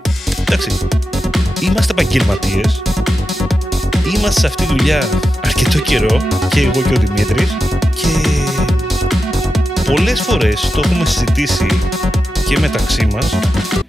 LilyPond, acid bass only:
\new Staff \with { instrumentName = "Acid bass" } { \clef bass \time 4/4 \key fis \phrygian \tempo 4 = 139 fis16 r8. fis16 g'16 r8 a16 r16 fis16 fis16 fis'16 r16 fis16 fis16 | fis16 r8. fis16 g'16 r8 a16 r16 fis16 fis16 fis'16 r16 fis16 fis16 | fis16 r8. fis16 g'16 r8 a16 r16 fis16 fis16 fis'16 r16 fis16 fis16 | fis16 r8. fis16 g'16 r8 a8 fis16 cis'16 g16 g16 r16 fis16 |
fis16 r8. fis16 a16 r8 a16 r16 fis16 fis16 fis'16 r16 fis16 fis16 | fis16 r8. fis16 a16 r8 a16 r16 fis16 fis16 fis'16 r16 fis16 fis16 | fis16 r8. fis16 a16 r8 a16 r16 fis16 fis16 fis'16 r16 fis16 fis16 | fis16 r8. fis16 a16 r8 a16 r16 e16 a16 fis16 fis16 r16 g'16 | }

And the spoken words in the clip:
Εντάξει, είμαστε επαγγελματίες. Είμαστε σε αυτή τη δουλειά αρκετό καιρό και εγώ και ο Δημήτρης και πολλές φορές το έχουμε συζητήσει και μεταξύ μας